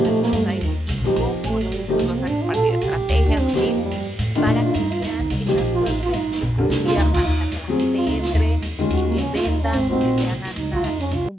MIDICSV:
0, 0, Header, 1, 6, 480
1, 0, Start_track
1, 0, Tempo, 276498
1, 1059, Time_signature, 4, 2, 24, 8
1, 19592, End_track
2, 0, Start_track
2, 0, Title_t, "Trombone"
2, 0, Program_c, 0, 57
2, 113, Note_on_c, 0, 57, 80
2, 375, Note_off_c, 0, 57, 0
2, 385, Note_on_c, 0, 58, 93
2, 597, Note_on_c, 0, 57, 79
2, 623, Note_off_c, 0, 58, 0
2, 782, Note_on_c, 0, 55, 67
2, 808, Note_off_c, 0, 57, 0
2, 944, Note_on_c, 0, 53, 65
2, 970, Note_off_c, 0, 55, 0
2, 1082, Note_off_c, 0, 53, 0
2, 1103, Note_on_c, 0, 51, 68
2, 1265, Note_off_c, 0, 51, 0
2, 2548, Note_on_c, 0, 57, 73
2, 2808, Note_on_c, 0, 54, 81
2, 2834, Note_off_c, 0, 57, 0
2, 3014, Note_on_c, 0, 55, 73
2, 3040, Note_off_c, 0, 54, 0
2, 3263, Note_off_c, 0, 55, 0
2, 3274, Note_on_c, 0, 57, 80
2, 3480, Note_on_c, 0, 58, 71
2, 3506, Note_off_c, 0, 57, 0
2, 3777, Note_on_c, 0, 60, 77
2, 3803, Note_off_c, 0, 58, 0
2, 3957, Note_on_c, 0, 62, 84
2, 3983, Note_off_c, 0, 60, 0
2, 4203, Note_on_c, 0, 65, 97
2, 4229, Note_off_c, 0, 62, 0
2, 4422, Note_on_c, 0, 69, 95
2, 4448, Note_off_c, 0, 65, 0
2, 4685, Note_on_c, 0, 65, 87
2, 4711, Note_off_c, 0, 69, 0
2, 4932, Note_on_c, 0, 67, 84
2, 4958, Note_off_c, 0, 65, 0
2, 5670, Note_on_c, 0, 62, 89
2, 5696, Note_off_c, 0, 67, 0
2, 5892, Note_on_c, 0, 60, 86
2, 5919, Note_off_c, 0, 62, 0
2, 6152, Note_on_c, 0, 59, 81
2, 6178, Note_off_c, 0, 60, 0
2, 6365, Note_on_c, 0, 58, 78
2, 6391, Note_off_c, 0, 59, 0
2, 6613, Note_off_c, 0, 58, 0
2, 6624, Note_on_c, 0, 55, 87
2, 7073, Note_off_c, 0, 55, 0
2, 8043, Note_on_c, 0, 65, 93
2, 8253, Note_on_c, 0, 63, 89
2, 8279, Note_off_c, 0, 65, 0
2, 8525, Note_on_c, 0, 65, 92
2, 8551, Note_off_c, 0, 63, 0
2, 8760, Note_on_c, 0, 63, 81
2, 8786, Note_off_c, 0, 65, 0
2, 9229, Note_off_c, 0, 63, 0
2, 9972, Note_on_c, 0, 65, 102
2, 10202, Note_on_c, 0, 63, 83
2, 10228, Note_off_c, 0, 65, 0
2, 10446, Note_off_c, 0, 63, 0
2, 10456, Note_on_c, 0, 65, 105
2, 10674, Note_on_c, 0, 63, 85
2, 10700, Note_off_c, 0, 65, 0
2, 11144, Note_off_c, 0, 63, 0
2, 11902, Note_on_c, 0, 65, 109
2, 12112, Note_on_c, 0, 63, 94
2, 12138, Note_off_c, 0, 65, 0
2, 12358, Note_off_c, 0, 63, 0
2, 12368, Note_on_c, 0, 65, 102
2, 12587, Note_on_c, 0, 63, 77
2, 12613, Note_off_c, 0, 65, 0
2, 13060, Note_off_c, 0, 63, 0
2, 13832, Note_on_c, 0, 65, 95
2, 14018, Note_on_c, 0, 63, 81
2, 14044, Note_off_c, 0, 65, 0
2, 14239, Note_off_c, 0, 63, 0
2, 14249, Note_on_c, 0, 65, 93
2, 14482, Note_on_c, 0, 63, 76
2, 14508, Note_off_c, 0, 65, 0
2, 14968, Note_off_c, 0, 63, 0
2, 15477, Note_on_c, 0, 66, 87
2, 15738, Note_off_c, 0, 66, 0
2, 15752, Note_on_c, 0, 58, 71
2, 15958, Note_on_c, 0, 61, 79
2, 15984, Note_off_c, 0, 58, 0
2, 16220, Note_off_c, 0, 61, 0
2, 16231, Note_on_c, 0, 65, 93
2, 16448, Note_on_c, 0, 63, 80
2, 16474, Note_off_c, 0, 65, 0
2, 16683, Note_off_c, 0, 63, 0
2, 16694, Note_on_c, 0, 61, 96
2, 16906, Note_on_c, 0, 60, 85
2, 16932, Note_off_c, 0, 61, 0
2, 17171, Note_off_c, 0, 60, 0
2, 17181, Note_on_c, 0, 60, 89
2, 17807, Note_off_c, 0, 60, 0
2, 18353, Note_on_c, 0, 63, 72
2, 18613, Note_off_c, 0, 63, 0
2, 18623, Note_on_c, 0, 65, 100
2, 18844, Note_on_c, 0, 63, 83
2, 18870, Note_off_c, 0, 65, 0
2, 19099, Note_off_c, 0, 63, 0
2, 19109, Note_on_c, 0, 61, 84
2, 19328, Note_on_c, 0, 65, 85
2, 19354, Note_off_c, 0, 61, 0
2, 19592, Note_off_c, 0, 65, 0
2, 19592, End_track
3, 0, Start_track
3, 0, Title_t, "Grand piano"
3, 0, Program_c, 1, 0
3, 0, Note_on_c, 1, 53, 73
3, 0, Note_on_c, 1, 58, 68
3, 0, Note_on_c, 1, 63, 67
3, 0, Note_on_c, 1, 67, 76
3, 535, Note_off_c, 1, 53, 0
3, 539, Note_off_c, 1, 58, 0
3, 541, Note_off_c, 1, 63, 0
3, 547, Note_off_c, 1, 67, 0
3, 1807, Note_on_c, 1, 53, 74
3, 1823, Note_on_c, 1, 58, 72
3, 1835, Note_on_c, 1, 63, 66
3, 1848, Note_on_c, 1, 67, 77
3, 2450, Note_off_c, 1, 53, 0
3, 2458, Note_off_c, 1, 58, 0
3, 2464, Note_off_c, 1, 63, 0
3, 2471, Note_off_c, 1, 67, 0
3, 3269, Note_on_c, 1, 53, 77
3, 3287, Note_on_c, 1, 58, 65
3, 3296, Note_on_c, 1, 63, 70
3, 3298, Note_on_c, 1, 67, 78
3, 3440, Note_off_c, 1, 53, 0
3, 3449, Note_off_c, 1, 58, 0
3, 3454, Note_off_c, 1, 63, 0
3, 3455, Note_off_c, 1, 67, 0
3, 6130, Note_on_c, 1, 53, 68
3, 6147, Note_on_c, 1, 58, 64
3, 6157, Note_on_c, 1, 63, 64
3, 6170, Note_on_c, 1, 67, 74
3, 6771, Note_off_c, 1, 53, 0
3, 6780, Note_off_c, 1, 58, 0
3, 6784, Note_off_c, 1, 63, 0
3, 6791, Note_off_c, 1, 67, 0
3, 7560, Note_on_c, 1, 51, 83
3, 7565, Note_on_c, 1, 57, 72
3, 7578, Note_on_c, 1, 62, 79
3, 7590, Note_on_c, 1, 65, 85
3, 8205, Note_off_c, 1, 51, 0
3, 8208, Note_off_c, 1, 57, 0
3, 8215, Note_off_c, 1, 62, 0
3, 8220, Note_off_c, 1, 65, 0
3, 9485, Note_on_c, 1, 53, 69
3, 9492, Note_on_c, 1, 58, 66
3, 9512, Note_on_c, 1, 63, 65
3, 9522, Note_on_c, 1, 67, 81
3, 10127, Note_off_c, 1, 53, 0
3, 10130, Note_off_c, 1, 58, 0
3, 10140, Note_off_c, 1, 63, 0
3, 10145, Note_off_c, 1, 67, 0
3, 11430, Note_on_c, 1, 69, 69
3, 11442, Note_on_c, 1, 62, 62
3, 11453, Note_on_c, 1, 67, 60
3, 11455, Note_on_c, 1, 70, 78
3, 12059, Note_off_c, 1, 69, 0
3, 12064, Note_off_c, 1, 62, 0
3, 12070, Note_off_c, 1, 67, 0
3, 12071, Note_off_c, 1, 70, 0
3, 13330, Note_on_c, 1, 54, 67
3, 13350, Note_on_c, 1, 60, 64
3, 13356, Note_on_c, 1, 65, 64
3, 13366, Note_on_c, 1, 68, 74
3, 13969, Note_off_c, 1, 54, 0
3, 13979, Note_off_c, 1, 60, 0
3, 13982, Note_off_c, 1, 65, 0
3, 13987, Note_off_c, 1, 68, 0
3, 15251, Note_on_c, 1, 51, 76
3, 15271, Note_on_c, 1, 56, 65
3, 15286, Note_on_c, 1, 61, 66
3, 15286, Note_on_c, 1, 65, 78
3, 15890, Note_off_c, 1, 51, 0
3, 15901, Note_off_c, 1, 56, 0
3, 15908, Note_off_c, 1, 61, 0
3, 15908, Note_off_c, 1, 65, 0
3, 17176, Note_on_c, 1, 65, 69
3, 17193, Note_on_c, 1, 58, 63
3, 17194, Note_on_c, 1, 63, 66
3, 17211, Note_on_c, 1, 66, 76
3, 17814, Note_off_c, 1, 65, 0
3, 17823, Note_off_c, 1, 58, 0
3, 17823, Note_off_c, 1, 63, 0
3, 17832, Note_off_c, 1, 66, 0
3, 19592, End_track
4, 0, Start_track
4, 0, Title_t, "Upright bass"
4, 0, Program_c, 2, 32
4, 85, Note_on_c, 2, 46, 77
4, 550, Note_off_c, 2, 46, 0
4, 560, Note_on_c, 2, 43, 82
4, 1035, Note_off_c, 2, 43, 0
4, 1061, Note_on_c, 2, 39, 87
4, 1512, Note_off_c, 2, 39, 0
4, 1523, Note_on_c, 2, 36, 94
4, 1689, Note_off_c, 2, 36, 0
4, 1689, Note_on_c, 2, 34, 60
4, 1843, Note_off_c, 2, 34, 0
4, 1854, Note_on_c, 2, 31, 62
4, 2005, Note_off_c, 2, 31, 0
4, 2012, Note_on_c, 2, 34, 81
4, 2287, Note_off_c, 2, 34, 0
4, 2490, Note_on_c, 2, 33, 88
4, 2954, Note_off_c, 2, 33, 0
4, 2965, Note_on_c, 2, 31, 81
4, 3438, Note_off_c, 2, 31, 0
4, 3459, Note_on_c, 2, 36, 89
4, 3925, Note_off_c, 2, 36, 0
4, 3934, Note_on_c, 2, 33, 80
4, 4403, Note_off_c, 2, 33, 0
4, 4414, Note_on_c, 2, 34, 77
4, 4882, Note_off_c, 2, 34, 0
4, 4895, Note_on_c, 2, 36, 82
4, 5060, Note_off_c, 2, 36, 0
4, 5060, Note_on_c, 2, 34, 53
4, 5204, Note_off_c, 2, 34, 0
4, 5215, Note_on_c, 2, 31, 60
4, 5354, Note_off_c, 2, 31, 0
4, 5364, Note_on_c, 2, 38, 87
4, 5832, Note_off_c, 2, 38, 0
4, 5842, Note_on_c, 2, 39, 82
4, 6121, Note_off_c, 2, 39, 0
4, 6321, Note_on_c, 2, 41, 78
4, 6795, Note_off_c, 2, 41, 0
4, 6802, Note_on_c, 2, 43, 84
4, 7259, Note_off_c, 2, 43, 0
4, 7269, Note_on_c, 2, 45, 90
4, 7738, Note_off_c, 2, 45, 0
4, 7749, Note_on_c, 2, 46, 85
4, 8228, Note_off_c, 2, 46, 0
4, 8245, Note_on_c, 2, 43, 86
4, 8707, Note_off_c, 2, 43, 0
4, 8717, Note_on_c, 2, 39, 85
4, 9192, Note_off_c, 2, 39, 0
4, 9202, Note_on_c, 2, 36, 92
4, 9670, Note_off_c, 2, 36, 0
4, 9680, Note_on_c, 2, 34, 84
4, 10153, Note_off_c, 2, 34, 0
4, 10169, Note_on_c, 2, 33, 89
4, 10638, Note_off_c, 2, 33, 0
4, 10653, Note_on_c, 2, 31, 88
4, 11115, Note_off_c, 2, 31, 0
4, 11125, Note_on_c, 2, 34, 94
4, 11595, Note_off_c, 2, 34, 0
4, 11611, Note_on_c, 2, 36, 87
4, 12078, Note_off_c, 2, 36, 0
4, 12093, Note_on_c, 2, 38, 95
4, 12559, Note_off_c, 2, 38, 0
4, 12577, Note_on_c, 2, 39, 76
4, 13035, Note_off_c, 2, 39, 0
4, 13046, Note_on_c, 2, 41, 81
4, 13503, Note_off_c, 2, 41, 0
4, 13513, Note_on_c, 2, 42, 75
4, 13989, Note_off_c, 2, 42, 0
4, 14001, Note_on_c, 2, 37, 79
4, 14460, Note_off_c, 2, 37, 0
4, 14471, Note_on_c, 2, 39, 83
4, 14948, Note_off_c, 2, 39, 0
4, 14962, Note_on_c, 2, 41, 84
4, 15434, Note_off_c, 2, 41, 0
4, 15442, Note_on_c, 2, 39, 80
4, 15915, Note_off_c, 2, 39, 0
4, 15922, Note_on_c, 2, 37, 87
4, 16200, Note_off_c, 2, 37, 0
4, 16403, Note_on_c, 2, 39, 89
4, 16870, Note_off_c, 2, 39, 0
4, 16880, Note_on_c, 2, 32, 88
4, 17354, Note_off_c, 2, 32, 0
4, 17371, Note_on_c, 2, 34, 80
4, 17840, Note_off_c, 2, 34, 0
4, 17852, Note_on_c, 2, 36, 82
4, 18127, Note_off_c, 2, 36, 0
4, 18335, Note_on_c, 2, 37, 84
4, 18803, Note_off_c, 2, 37, 0
4, 18822, Note_on_c, 2, 41, 87
4, 19276, Note_off_c, 2, 41, 0
4, 19286, Note_on_c, 2, 36, 83
4, 19592, Note_off_c, 2, 36, 0
4, 19592, End_track
5, 0, Start_track
5, 0, Title_t, "Muted upright bass strokes"
5, 6144, Note_on_c, 9, 29, 37
5, 6318, Note_off_c, 9, 29, 0
5, 16219, Note_on_c, 9, 29, 41
5, 16393, Note_off_c, 9, 29, 0
5, 18151, Note_on_c, 9, 29, 38
5, 18325, Note_off_c, 9, 29, 0
5, 19592, End_track
6, 0, Start_track
6, 0, Title_t, "Drums"
6, 80, Note_on_c, 9, 51, 59
6, 254, Note_off_c, 9, 51, 0
6, 387, Note_on_c, 9, 38, 34
6, 561, Note_off_c, 9, 38, 0
6, 568, Note_on_c, 9, 44, 64
6, 568, Note_on_c, 9, 51, 67
6, 742, Note_off_c, 9, 44, 0
6, 742, Note_off_c, 9, 51, 0
6, 866, Note_on_c, 9, 51, 43
6, 1040, Note_off_c, 9, 51, 0
6, 1058, Note_on_c, 9, 51, 59
6, 1232, Note_off_c, 9, 51, 0
6, 1541, Note_on_c, 9, 44, 55
6, 1541, Note_on_c, 9, 51, 73
6, 1714, Note_off_c, 9, 44, 0
6, 1714, Note_off_c, 9, 51, 0
6, 1826, Note_on_c, 9, 51, 47
6, 2000, Note_off_c, 9, 51, 0
6, 2018, Note_on_c, 9, 51, 61
6, 2192, Note_off_c, 9, 51, 0
6, 2495, Note_on_c, 9, 44, 55
6, 2495, Note_on_c, 9, 51, 66
6, 2669, Note_off_c, 9, 44, 0
6, 2669, Note_off_c, 9, 51, 0
6, 2790, Note_on_c, 9, 51, 49
6, 2964, Note_off_c, 9, 51, 0
6, 2982, Note_on_c, 9, 51, 62
6, 3156, Note_off_c, 9, 51, 0
6, 3458, Note_on_c, 9, 44, 57
6, 3458, Note_on_c, 9, 51, 67
6, 3632, Note_off_c, 9, 44, 0
6, 3632, Note_off_c, 9, 51, 0
6, 3940, Note_on_c, 9, 51, 59
6, 4113, Note_off_c, 9, 51, 0
6, 4404, Note_on_c, 9, 44, 57
6, 4404, Note_on_c, 9, 51, 71
6, 4577, Note_off_c, 9, 44, 0
6, 4577, Note_off_c, 9, 51, 0
6, 4885, Note_on_c, 9, 51, 59
6, 5059, Note_off_c, 9, 51, 0
6, 5359, Note_on_c, 9, 44, 53
6, 5359, Note_on_c, 9, 51, 75
6, 5532, Note_off_c, 9, 44, 0
6, 5532, Note_off_c, 9, 51, 0
6, 5668, Note_on_c, 9, 36, 56
6, 5842, Note_off_c, 9, 36, 0
6, 5847, Note_on_c, 9, 51, 57
6, 6018, Note_on_c, 9, 38, 27
6, 6020, Note_off_c, 9, 51, 0
6, 6136, Note_on_c, 9, 51, 45
6, 6163, Note_off_c, 9, 38, 0
6, 6163, Note_on_c, 9, 38, 45
6, 6309, Note_off_c, 9, 51, 0
6, 6314, Note_on_c, 9, 44, 53
6, 6314, Note_on_c, 9, 51, 65
6, 6337, Note_off_c, 9, 38, 0
6, 6487, Note_off_c, 9, 44, 0
6, 6487, Note_off_c, 9, 51, 0
6, 6793, Note_on_c, 9, 51, 68
6, 6967, Note_off_c, 9, 51, 0
6, 7270, Note_on_c, 9, 44, 54
6, 7270, Note_on_c, 9, 51, 78
6, 7443, Note_off_c, 9, 44, 0
6, 7443, Note_off_c, 9, 51, 0
6, 7556, Note_on_c, 9, 51, 49
6, 7729, Note_off_c, 9, 51, 0
6, 7749, Note_on_c, 9, 51, 58
6, 7923, Note_off_c, 9, 51, 0
6, 8235, Note_on_c, 9, 44, 65
6, 8235, Note_on_c, 9, 51, 72
6, 8408, Note_off_c, 9, 44, 0
6, 8408, Note_off_c, 9, 51, 0
6, 8534, Note_on_c, 9, 51, 50
6, 8708, Note_off_c, 9, 51, 0
6, 8714, Note_on_c, 9, 51, 61
6, 8723, Note_on_c, 9, 38, 39
6, 8888, Note_off_c, 9, 51, 0
6, 8897, Note_off_c, 9, 38, 0
6, 9018, Note_on_c, 9, 36, 58
6, 9192, Note_off_c, 9, 36, 0
6, 9204, Note_on_c, 9, 44, 60
6, 9204, Note_on_c, 9, 51, 72
6, 9378, Note_off_c, 9, 44, 0
6, 9378, Note_off_c, 9, 51, 0
6, 9491, Note_on_c, 9, 51, 51
6, 9500, Note_on_c, 9, 38, 35
6, 9664, Note_off_c, 9, 51, 0
6, 9673, Note_off_c, 9, 38, 0
6, 9682, Note_on_c, 9, 51, 64
6, 9856, Note_off_c, 9, 51, 0
6, 10173, Note_on_c, 9, 44, 56
6, 10173, Note_on_c, 9, 51, 70
6, 10347, Note_off_c, 9, 44, 0
6, 10347, Note_off_c, 9, 51, 0
6, 10462, Note_on_c, 9, 51, 49
6, 10635, Note_off_c, 9, 51, 0
6, 10648, Note_on_c, 9, 51, 65
6, 10822, Note_off_c, 9, 51, 0
6, 10959, Note_on_c, 9, 38, 39
6, 11131, Note_on_c, 9, 44, 60
6, 11132, Note_off_c, 9, 38, 0
6, 11140, Note_on_c, 9, 43, 57
6, 11305, Note_off_c, 9, 44, 0
6, 11314, Note_off_c, 9, 43, 0
6, 11424, Note_on_c, 9, 43, 62
6, 11597, Note_off_c, 9, 43, 0
6, 11630, Note_on_c, 9, 38, 79
6, 11803, Note_off_c, 9, 38, 0
6, 11916, Note_on_c, 9, 38, 79
6, 12090, Note_off_c, 9, 38, 0
6, 12098, Note_on_c, 9, 44, 67
6, 12106, Note_on_c, 9, 38, 53
6, 12271, Note_off_c, 9, 44, 0
6, 12280, Note_off_c, 9, 38, 0
6, 12393, Note_on_c, 9, 36, 80
6, 12400, Note_on_c, 9, 49, 84
6, 12567, Note_off_c, 9, 36, 0
6, 12573, Note_off_c, 9, 49, 0
6, 13047, Note_on_c, 9, 44, 50
6, 13047, Note_on_c, 9, 51, 65
6, 13220, Note_off_c, 9, 44, 0
6, 13220, Note_off_c, 9, 51, 0
6, 13531, Note_on_c, 9, 51, 55
6, 13705, Note_off_c, 9, 51, 0
6, 14002, Note_on_c, 9, 44, 51
6, 14002, Note_on_c, 9, 51, 63
6, 14176, Note_off_c, 9, 44, 0
6, 14176, Note_off_c, 9, 51, 0
6, 14295, Note_on_c, 9, 51, 44
6, 14304, Note_on_c, 9, 38, 49
6, 14469, Note_off_c, 9, 51, 0
6, 14478, Note_off_c, 9, 38, 0
6, 14490, Note_on_c, 9, 51, 59
6, 14664, Note_off_c, 9, 51, 0
6, 14970, Note_on_c, 9, 44, 56
6, 14970, Note_on_c, 9, 51, 71
6, 15144, Note_off_c, 9, 44, 0
6, 15144, Note_off_c, 9, 51, 0
6, 15266, Note_on_c, 9, 51, 45
6, 15440, Note_off_c, 9, 51, 0
6, 15457, Note_on_c, 9, 51, 58
6, 15630, Note_off_c, 9, 51, 0
6, 15940, Note_on_c, 9, 44, 51
6, 15940, Note_on_c, 9, 51, 66
6, 16113, Note_off_c, 9, 44, 0
6, 16113, Note_off_c, 9, 51, 0
6, 16228, Note_on_c, 9, 51, 45
6, 16236, Note_on_c, 9, 38, 57
6, 16401, Note_off_c, 9, 51, 0
6, 16408, Note_on_c, 9, 51, 61
6, 16410, Note_off_c, 9, 38, 0
6, 16582, Note_off_c, 9, 51, 0
6, 16894, Note_on_c, 9, 44, 59
6, 16894, Note_on_c, 9, 51, 71
6, 17067, Note_off_c, 9, 44, 0
6, 17067, Note_off_c, 9, 51, 0
6, 17373, Note_on_c, 9, 51, 59
6, 17546, Note_off_c, 9, 51, 0
6, 17664, Note_on_c, 9, 51, 65
6, 17673, Note_on_c, 9, 38, 52
6, 17838, Note_off_c, 9, 51, 0
6, 17846, Note_off_c, 9, 38, 0
6, 17847, Note_on_c, 9, 44, 61
6, 18021, Note_off_c, 9, 44, 0
6, 18140, Note_on_c, 9, 51, 48
6, 18148, Note_on_c, 9, 38, 35
6, 18313, Note_off_c, 9, 51, 0
6, 18322, Note_off_c, 9, 38, 0
6, 18333, Note_on_c, 9, 51, 61
6, 18506, Note_off_c, 9, 51, 0
6, 18633, Note_on_c, 9, 36, 53
6, 18807, Note_off_c, 9, 36, 0
6, 18816, Note_on_c, 9, 44, 60
6, 18816, Note_on_c, 9, 51, 66
6, 18990, Note_off_c, 9, 44, 0
6, 18990, Note_off_c, 9, 51, 0
6, 19103, Note_on_c, 9, 51, 44
6, 19277, Note_off_c, 9, 51, 0
6, 19293, Note_on_c, 9, 51, 59
6, 19467, Note_off_c, 9, 51, 0
6, 19592, End_track
0, 0, End_of_file